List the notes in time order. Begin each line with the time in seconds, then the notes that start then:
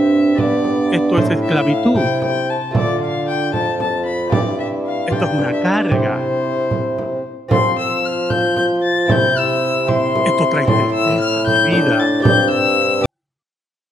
Already playing: G2 C4 D4 G4 C5 E5
0.35 G2 B3 D4 G4 B4, frame drum
0.39 G2 D5
0.64 frame drum
1.14 A2 A3 E4 A4 C5, frame drum
1.43 E5
1.69 F5
1.95 C3 G5, frame drum
2.22 G5, frame drum
2.50 A5
2.71 D3 A3 F4 A4, frame drum
2.75 D3 D5
3.01 F5
3.28 G5
3.53 F2 F4 A5, frame drum
3.80 A5, frame drum
4.05 B5
4.27 G2 C4 F4 G4
4.31 G2 E4 D5, frame drum
4.60 E5
4.87 F5
5.07 B3 F4 G4
5.12 G2 D4 G5, frame drum
5.39 frame drum
5.53 E5
5.66 D5
5.88 C3 C4 E4 G4, frame drum
5.93 C5
6.71 frame drum
6.99 frame drum
7.48 F3 C4 F4 A4 C6, frame drum
7.52 F3
7.78 E6
8.05 F6
8.30 G6, frame drum
8.56 G6, frame drum
8.82 A6
9.06 C3 C4 E4 C5, frame drum
9.11 C3 G6
9.38 E6
9.87 C4 E4 C5 C6, frame drum
10.16 frame drum
10.65 A2 C4 E4 C5 C6, frame drum
10.94 E6
11.20 F6
11.47 G6, frame drum
11.72 D4 G6, frame drum
11.99 A6
12.20 C4 G4 D5
12.24 G2 C4 G6, frame drum
12.50 E6
13.01 B3 G4